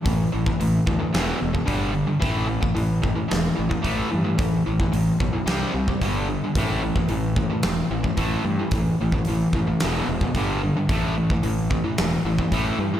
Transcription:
<<
  \new Staff \with { instrumentName = "Distorted electric guitar" } { \clef bass \time 4/4 \key a \minor \tempo 4 = 111 <a, e>8 <a, e>16 <a, e>16 <a, e>8 <a, e>16 <a, e>16 <e, b, e>8 <e, b,>16 <e, b,>16 <g, d g>8 <g, d>16 <g, d>16 | <a, e a>8 <a, e>16 <a, e>16 <a, e>8 <a, e>16 <a, e>16 <a, e>8 <a, e>16 <a, e>16 <a, e a>8 <a, e>16 <a, e>16 | <a, e>8 <a, e>16 <a, e>16 <a, e>8 <a, e>16 <a, e>16 <c g c'>8 <c g>16 <c g>16 <g, d g>8 <g, d>16 <g, d>16 | <a, e a>8 <a, e>16 <a, e>16 <a, e>8 <a, e>16 <a, e>16 <a, e>8 <a, e>16 <a, e>16 <a, e a>8 <a, e>16 <a, e>16 |
<a, e>8 <a, e>16 <a, e>16 <a, e>8 <a, e>16 <a, e>16 <e, b, e>8 <e, b,>16 <e, b,>16 <g, d g>8 <g, d>16 <g, d>16 | <a, e a>8 <a, e>16 <a, e>16 <a, e>8 <a, e>16 <a, e>16 <a, e>8 <a, e>16 <a, e>16 <a, e a>8 <a, e>16 <a, e>16 | }
  \new Staff \with { instrumentName = "Fingered electric bass" } { \clef bass \time 4/4 \key a \minor a,,8 a,,8 a,,8 d,8 e,,8 e,,8 g,,4 | a,,4 a,,4 e,,8 a,,8 a,,8 g,8 | a,,8 a,,8 a,,8 b,,8 c,8 c,8 g,,4 | a,,4 a,,4 e,,8 a,,8 a,,8 g,8 |
a,,8 a,,8 a,,8 a,,8 e,,8 e,,8 g,,4 | a,,4 a,,4 e,,8 a,,8 a,,8 g,8 | }
  \new DrumStaff \with { instrumentName = "Drums" } \drummode { \time 4/4 <hho bd>8. bd16 hho8 bd8 <hho sn>8. bd16 <hho bd>4 | <hho bd>8. bd16 hho8 bd8 <hho sn>8. bd16 <hho bd>4 | <hho bd>8. bd16 hho8 bd8 <hho sn>8. bd16 <hho bd>4 | <hho bd>8. bd16 hho8 bd8 <hho sn>8. bd16 <hho bd>4 |
<hho bd>8. bd16 hho8 bd8 <hho sn>8. bd16 <hho bd>4 | <hho bd>8. bd16 hho8 bd8 <hho sn>8. bd16 <hho bd>4 | }
>>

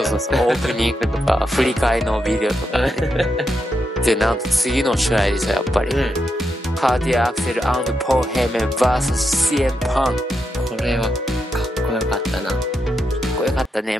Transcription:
<<
  \new Staff \with { instrumentName = "Synth bell" } { \time 4/4 \key b \mixolydian \tempo 4 = 123 cis''4. r2 r8 | dis''8 b'4. cis''8 b'8.~ b'32 b'32 a'8 | a'8 b'8 b'8 b'8. a'8 fis'16 a'8. r16 | gis'8 gis'4. fis'8 gis'4 b'8 |
cis''4. r2 r8 | dis''8 b'4. cis''8 b'4 a'8 | a'8 a'4 b'8. a'8 gis'16 a'8. r16 | }
  \new Staff \with { instrumentName = "Analog polysynth" } { \time 4/4 \key b \mixolydian <e' gis' cis''>8 <e' gis' cis''>16 r16 <e' gis' cis''>16 r16 <e' gis' cis''>16 r16 <e' gis' cis''>16 r16 <e' gis' cis''>16 r16 <e' gis' cis''>16 r16 <e' gis' cis''>16 r16 | <dis' fis' b'>16 r16 <dis' fis' b'>16 r16 <dis' fis' b'>16 r16 <dis' fis' b'>16 r16 <dis' fis' b'>16 r16 <dis' fis' b'>16 r16 <dis' fis' b'>16 r16 <dis' fis' b'>16 r16 | <dis' fis' b'>16 r16 <dis' fis' gis'>16 r16 <dis' fis' b'>16 r16 <dis' fis' b'>16 r16 <dis' fis' b'>16 r16 <dis' fis' b'>16 r16 <dis' fis' b'>16 r16 <dis' fis' b'>16 r16 | <e' gis' b'>16 r16 <e' gis' b'>16 r16 <e' gis' b'>16 r16 <e' gis' b'>16 r16 <e' gis' b'>16 r16 <e' gis' cis''>16 r16 <e' gis' b'>16 r16 <e' gis' cis''>8~ |
<e' gis' cis''>8 <e' gis' cis''>16 r16 <e' gis' cis''>16 r16 <e' gis' cis''>16 r16 <e' gis' cis''>16 r16 <e' gis' cis''>16 r16 <e' gis' b'>16 r16 <e' gis' cis''>16 r16 | <dis' fis' b'>16 r16 <dis' fis' b'>16 r16 <dis' fis' b'>16 r16 <dis' fis' b'>16 r16 <dis' fis' b'>16 r16 <dis' fis' b'>16 r16 <dis' fis' b'>16 r16 <dis' fis' b'>16 r16 | <dis' fis' b'>16 r16 <dis' fis' b'>16 r16 <dis' fis' b'>16 r16 <dis' fis' b'>16 r16 <dis' fis' b'>16 r16 <dis' fis' b'>16 r16 <dis' fis' a'>16 r16 <dis' fis' cis''>16 r16 | }
  \new Staff \with { instrumentName = "FM bass" } { \clef bass \time 4/4 \key b \mixolydian cis,16 r16 cis,16 r16 cis,16 r16 cis,16 r16 cis,16 cis16 cis,16 r16 cis,16 r16 a,,16 r16 | b,,16 r16 b,,16 r16 b,,16 r16 b,,16 r16 b,,16 b,16 b,,16 r16 b,,16 r16 a,,16 r16 | b,,16 r16 b,,16 r16 b,,16 r16 b,,16 r16 b,,16 b,16 b,,16 r16 b,,16 r16 dis,16 r16 | e,16 r16 e,16 r16 e,16 r16 e,16 r16 e,16 e16 e,16 r16 e,16 r16 cis,16 r16 |
cis,16 r16 cis,16 r16 cis,16 r16 cis,16 r16 cis,16 cis16 cis,16 r16 cis,16 r16 a,,16 r16 | b,,16 r16 b,,16 r16 b,,16 r16 b,,16 r16 b,,16 b,16 b,,16 r16 b,,16 r16 a,,16 r16 | b,,16 r16 b,,16 r16 b,,16 r16 b,,16 r16 b,,16 b,16 b,,16 r16 b,,16 r16 dis,16 r16 | }
  \new DrumStaff \with { instrumentName = "Drums" } \drummode { \time 4/4 r4 sn4 bd8 bd8 sn8 bd8 | bd4 sn4 bd4 sn4 | r4 sn4 bd8 bd8 sn8 bd8 | <hh bd>8 hh16 hh16 <hh sn>8 hh16 hh16 <hh bd>8 hh16 hh16 <hh sn>8 hh16 hh16 |
hh8 hh16 hh16 <hh sn>8 hh16 hh16 <hh bd>8 <hh bd>16 hh16 <hh sn>8 <hh bd>16 hh16 | <hh bd>8 hh16 hh16 <hh sn>8 hh16 hh16 <hh bd>8 hh16 hh16 <hh sn>8 hh16 hh16 | hh8 hh16 hh16 <hh sn>8 hh16 hh16 <hh bd>8 <hh bd>16 hh16 <hh sn>8 <hh bd>16 hh16 | }
>>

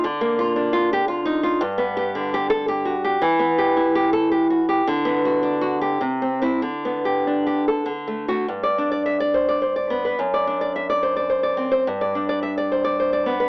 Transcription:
\new Staff \with { instrumentName = "Nylon-string guitar" } { \time 3/4 \key bes \major \tempo 4 = 107 << { r4 \tuplet 3/2 { r4 g'8 } r4 | \key g \major r4 \tuplet 3/2 { r4 a'8 } r4 | r4 \tuplet 3/2 { r4 a'8 } r4 | r4 \tuplet 3/2 { r4 g'8 r4 e'8 } |
r4 \tuplet 3/2 { r4 a'8 r4 fis'8 } | r4 e''16 r4. r16 | r4 e''16 r4. r16 | r4 e''16 r4. r16 | } \\ { \tuplet 3/2 { d8 bes8 f'8 d'8 f'4 f'8 ees'8 f'8 } | \tuplet 3/2 { g,8 b8 g'8 d8 g'4 g'8 fis'8 g'8 } | \tuplet 3/2 { e8 b8 g'8 e'8 g'4 g'8 fis'8 g'8 } | \tuplet 3/2 { d8 b8 fis'8 d'8 fis'4 c8 c'8 c'8 } |
\tuplet 3/2 { d8 b8 g'8 d'8 g'4 d8 a8 a8 } | g,16 d''16 d'16 d''8 d''16 c''16 d''16 c''16 d''16 b16 b'16 | fis,16 d''16 d'16 d''8 d''16 c''16 d''16 c''16 d''16 c'16 c''16 | g,16 d''16 d'16 d''8 d''16 c''16 d''16 c''16 d''16 b16 b'16 | } >> }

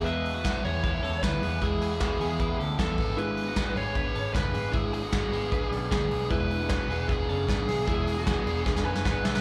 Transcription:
<<
  \new Staff \with { instrumentName = "Lead electric guitar" } { \time 4/4 \key e \mixolydian \tempo 4 = 153 b'4. cis''4. b'4 | gis'8 gis'2 r8 a'4 | b'4. cis''4. b'4 | gis'8 gis'2 r8 gis'4 |
b'4 b'4 gis'2~ | gis'2~ gis'8 b'4. | }
  \new Staff \with { instrumentName = "Synth keys" } { \time 4/4 \key e \mixolydian << { r1 | r1 | r1 | r1 |
r1 | r2 r8 gis''8 fis''8 e''8 | } \\ { r1 | r1 | <b d' gis'>1~ | <b d' gis'>2~ <b d' gis'>8 <b d' gis'>4. |
<d' e' gis'>1~ | <d' e' gis'>1 | } >> }
  \new Staff \with { instrumentName = "Clean electric guitar" } { \time 4/4 \key e \mixolydian <gis e'>8. <a fis'>16 <b fis'>8 <b gis'>8 <e' b'>8 <cis' a'>8 <e' b'>8 <b gis'>8 | <gis e'>8. <a fis'>16 <b fis'>8 <b gis'>8 <e' b'>8 <cis' a'>8 <b gis''>4 | <gis e'>8. <a fis'>16 <b fis'>8 <b gis'>8 <d' b'>8 <cis' a'>8 <d' b'>8 <b gis'>8 | <gis e'>8. <a fis'>16 <b fis'>8 <b gis'>8 <d' b'>8 <cis' a'>8 <b gis'>4 |
<gis e'>8. <a fis'>16 <b fis'>8 <b gis'>8 <d' b'>8 <cis' a'>8 <d' b'>8 <b gis'>8 | <gis e'>8. <a fis'>16 <b fis'>8 <b gis'>8 <d' b'>8 <cis' a'>8 <b gis'>4 | }
  \new Staff \with { instrumentName = "Overdriven electric guitar" } { \time 4/4 \key e \mixolydian <e gis b e'>4 <e gis b e'>8 <e gis b e'>8. <gis b e'>8. <e gis b e'>4 | <e gis b e'>4 <e gis b e'>8 <e gis b e'>8. <gis b e'>8. <e gis b e'>8 <gis d' gis' b'>8~ | <gis d' gis' b'>4 <gis d' gis' b'>8 <gis d' gis' b'>8. <d' gis' b'>8. <gis d' gis' b'>4 | <gis d' gis' b'>4 <gis d' gis' b'>8 <gis d' gis' b'>8. <d' gis' b'>8. <gis d' gis' b'>4 |
<e b d' gis'>4 <e b d' gis'>8 <e b d' gis'>8. <b d' gis'>8. <e b d' gis'>4 | <e b d' gis'>4 <e b d' gis'>8 <e b d' gis'>8. <b d' gis'>8. <e b d' gis'>4 | }
  \new Staff \with { instrumentName = "Picked electric bass" } { \clef bass \time 4/4 \key e \mixolydian e,4~ e,16 r16 e,4 e,8 d,8 e,8 | e,4. e,4 d,8 e,8 gis,,8~ | gis,,4~ gis,,16 r16 gis,,4 gis,,8 fis,,8 gis,,8 | gis,,4 gis,8 gis,,4 b,,8 d,8 b,,8 |
e,,4~ e,,16 r16 e,,4 fis,,8 gis,,8 b,,8 | e,,4~ e,,16 r16 e,,4 fis,,8 gis,,8 b,,8 | }
  \new DrumStaff \with { instrumentName = "Drums" } \drummode { \time 4/4 hh8 hho8 <hh bd sn>8 hho8 <hh bd>8 hho8 <bd sn>8 hho8 | <hh bd>8 hho8 <hh bd sn>8 hho8 <hh bd>8 hho8 <hh bd sn>8 <hho bd>8 | hh8 hho8 <hh bd sn>8 hho8 <hh bd>8 hho8 <hh bd sn>8 hho8 | <hh bd>8 hho8 <hh bd sn>8 hho8 <hh bd>8 hho8 <bd sn>8 hho8 |
<hh bd>8 hho8 <hh bd sn>8 hho8 <hh bd>8 hho8 <hh bd sn>8 hho8 | <hh bd>8 hho8 <hh bd sn>8 hho8 <bd sn>16 sn8 sn16 <bd sn>8 sn16 sn16 | }
>>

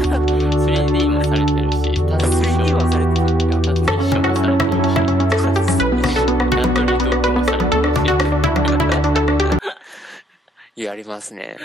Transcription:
<<
  \new Staff \with { instrumentName = "Analog synth pad" } { \time 4/4 \key d \major \tempo 4 = 125 << { <d d' fis' a'>1 | <e b g'>1 | <fis cis' a'>1 | <b fis'>1 |
<d a'>1 | } \\ { r1 | fis'1 | e'1 | d'1~ |
d'1 | } >> }
  \new Staff \with { instrumentName = "Synth pluck" } { \time 4/4 \key d \major r1 | r1 | a'16 cis'16 cis'16 fis'16 cis'16 cis'16 e'16 cis'16 cis'16 e'16 cis'16 cis'16 a'16 cis'16 g'16 cis'16 | b'16 b16 b16 a'16 b16 b16 fis'16 b16 b16 fis'16 b16 b16 b'16 b16 a'16 b16 |
a'16 d'16 d'16 fis'16 d'16 d'16 e'16 d'16 d'16 e'16 d'16 d'16 a'16 d'16 g'16 d'16 | }
  \new Staff \with { instrumentName = "Analog synth bass" } { \clef bass \time 4/4 \key d \major d,1 | e,1 | fis,1 | b,,1 |
d,1 | }
  \new DrumStaff \with { instrumentName = "Drums" } \drummode { \time 4/4 hh8 hh16 hh16 hh8 hh16 hh16 hh8 hh16 hh16 hh8 hh16 hh16 | hh8 hh16 hh16 hh8 hh16 hh16 hh8 hh16 hh16 hh16 hh16 hh16 hh16 | <hh ss>8 <cgl hh>16 <hh ss>16 hh8 <cgl hh ss>16 <cgho hh>16 hh16 <cgl ss>16 hh16 hh16 <hh ss>8 hh16 <cgho hh ss>16 | hh8 <cgl hh ss>16 hh16 hh16 ss16 <cgl hh>16 <cgho hh>16 <hh ss>8 hh16 <hh ss>16 hh8 <hh ss>16 <cgho hh>16 |
hh16 ss16 <cgl hh>16 hh16 <hh ss>8 <cgl hh>16 <cgho hh ss>16 hh16 cgl16 <hh ss>16 hh16 hh16 ss16 hh16 <cgho hh>16 | }
>>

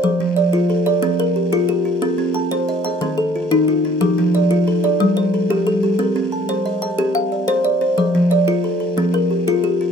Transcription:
<<
  \new Staff \with { instrumentName = "Kalimba" } { \time 12/8 \key f \mixolydian \tempo 4. = 121 << { r4 d''8 f'4 a'4. g'4. r8 | a'4 a''8 c''4 ees''4. f'4. r8 | g'4 d''8 f'4 a'4. a'4. r8 | bes'4 a''8 c''4 ees''4. d''4. r8 |
ees''4 d''8 f'4 a'4. g'4. r8 | } \\ { c''8 f4 r8 a'4 f4 r8 f'4 f'8~ | f'8 c'4 r8 ees''4 c'8 r4 ees4 ees'8~ | ees'8 f4 r8 a'4 f8 r4 g4 g'8~ | g'8 c'4 r8 ees''4 c'4 r8 c''4 c''8~ |
c''8 f4 r8 a'4 f4 r8 f'4 f'8 | } >> }
  \new Staff \with { instrumentName = "Kalimba" } { \time 12/8 \key f \mixolydian << { d''8 r8 d''4. d''4 bes'4. g'4~ | g'8 r8 a''4. a''4 a'4. f'4~ | f'8 r8 d''8 f'4 d''4 c''4. a'4~ | a'8 r4 c''4 a''4 f''4. d''4~ |
d''8 r8 d''4. r4 bes'4. g'4 | } \\ { f4 r8 f'4 r8 c'4 r8 f'4 r8 | c'4 r8 c''4 r8 ees4 r8 ees'4 r8 | f4 r2 g4 r8 g'4 r8 | c'4 r2 g'4 r8 c''4 r8 |
f4 r8 f'4 r8 c'4 r8 f'4 r8 | } >> }
>>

